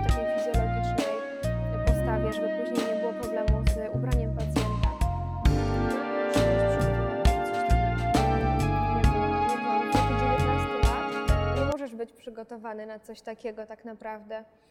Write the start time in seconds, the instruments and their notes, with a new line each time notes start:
Already playing: tine electric piano A#3 B3 C#4 D#4 F4 G#4 C#5, analog synth lead G5
0.09 analog synth lead D#5, kick, closed hi-hat
0.37 snare
0.54 fingered electric bass A#1, analog synth lead F5, kick, closed hi-hat
0.98 analog synth lead C#5, snare, closed hi-hat
1.43 fingered electric bass A#1, analog synth lead D#5, closed hi-hat
1.84 fingered electric bass C2, tine electric piano G3 A#3, kick, closed hi-hat
1.88 tine electric piano C4 D#4 E4
1.98 tine electric piano F4
2.32 closed hi-hat
2.75 snare, closed hi-hat
3.23 muted fingered electric bass stroke, closed hi-hat
3.48 fingered electric bass C2, kick
3.67 kick, closed hi-hat
3.94 fingered electric bass C3
4.11 fingered electric bass C2, kick, closed hi-hat
4.39 fingered electric bass D2, snare
4.56 fingered electric bass A#1, tine electric piano C6, snare, closed hi-hat
4.83 tine electric piano A#5, kick
5.01 fingered electric bass F1, tine electric piano F5, kick, closed hi-hat
5.42 fingered electric bass G1, horn section D3 A#3 G4, tine electric piano A#3 C4 D4, tonewheel organ G4 F5 A5, kick, crash
5.46 tine electric piano F4 A4, muted conga, low conga
5.74 muted conga
5.90 analog synth lead D5, closed hi-hat
6.33 fingered electric bass A1, snare, closed hi-hat, high conga
6.80 fingered electric bass A#1, closed hi-hat, high conga, low conga
7.25 analog synth lead F5, kick, closed hi-hat, muted conga, high conga
7.53 snare, muted conga
7.68 fingered electric bass A#1, kick, closed hi-hat, high conga
7.97 snare
8.12 fingered electric bass C2, horn section E3 D4 A4, tine electric piano A3 A#3 D4 E4, tonewheel organ E5 D6, snare, closed hi-hat, muted conga
8.17 tine electric piano G#4, analog synth lead G5
8.23 tine electric piano A4
8.41 fingered electric bass C2, high conga
8.59 fingered electric bass G1, analog synth lead G#5, closed hi-hat, low conga
9.01 fingered electric bass F1, horn section D#3 C#4 G#4, tine electric piano A3 B3, tonewheel organ F5 C#6 D#6, kick, closed hi-hat
9.05 tine electric piano C#4 D#4, low conga
9.09 tine electric piano G#4
9.49 closed hi-hat
9.92 fingered electric bass G#1, snare, closed hi-hat, high conga
10.20 muted conga
10.38 fingered electric bass F1, closed hi-hat, high conga, low conga
10.82 tonewheel organ F6, kick, closed hi-hat, muted conga, high conga
11.11 snare, muted conga
11.26 fingered electric bass F1, clean electric guitar D#5, kick, closed hi-hat, high conga
11.30 clean electric guitar A4
11.55 clean electric guitar G#4 C#5, snare